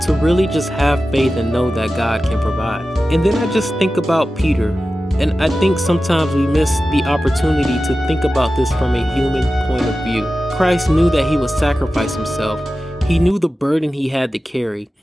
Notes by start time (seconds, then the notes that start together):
0.06 G#2 B3 D4 F#4 G#4 D5 E5, kick, closed hi-hat
0.43 F#4 G#4 D5
0.79 F#4 G#4 D5, kick, closed hi-hat
1.15 E2 F#4 G#4 D5, snare, closed hi-hat
1.19 E5
1.52 F#4 G#4 D5
1.88 F#4 G#4 D5 E5, snare, closed hi-hat
2.23 B2 F#4 G#4 D5, kick, closed hi-hat
2.62 F#4 G#4 D5
2.96 F#4 G#4 A#4 D5, kick, closed hi-hat
3.31 G#2 F#4 G#4 B4 E5, snare, closed hi-hat
3.67 F#4 G#4 D5
4.04 F#4 G#4 D5, closed hi-hat
4.39 F#2 C#4 E4 F#4 G#4 A4 E5, kick, closed hi-hat
4.75 G#4 A4 F#5
5.11 G#4 A4 E5, kick, closed hi-hat
5.47 F2, snare, closed hi-hat
5.51 G#4 A4 B4 E5
5.83 G#4 A4 C#5 E5
6.19 G#4 A4 C#5 E5, snare, closed hi-hat
6.55 E2 G#4 A4 E5 A5, kick, closed hi-hat
6.90 G#4 A4 E5
7.04 G#5
7.27 G#4 A4 E5 F#5, kick, closed hi-hat
7.62 C#2 G#4 A4 E5, snare, closed hi-hat
7.98 G#4 A4 E5
8.32 G#4 A4 E5 G#5 A5, closed hi-hat
8.71 B1 C#3 D#4 F#4 A4 C#5 D#5 F#5, kick, closed hi-hat
9.07 D#4 A4 C#5
9.42 D#4 A4 D#5, kick, closed hi-hat
9.78 A1 D#4 A4 C#5 D#5 F#5, snare, closed hi-hat
10.15 D#4 A4 C#5 D#5
10.50 D#4 A4 C#5 F#5, closed hi-hat
10.86 G#1 D#4 A4 C#5 D#5, kick, closed hi-hat
11.20 D#4 A4 B4
11.57 D#4 A4 C#5 D5, kick, closed hi-hat
11.94 F#1 D#4 G#4 A4 B4 C#5 D#5, snare, closed hi-hat
12.28 D#4 A4 C#5
12.65 D#4 A4 C#5, closed hi-hat
13.01 E1 F#3 B3 D4 F#4 G#4 D5, kick, closed hi-hat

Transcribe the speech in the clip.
to really just have faith and know that God can provide. And then I just think about Peter and I think sometimes we miss the opportunity to think about this from a human point of view. Christ knew that he would sacrifice himself. He knew the burden he had to carry.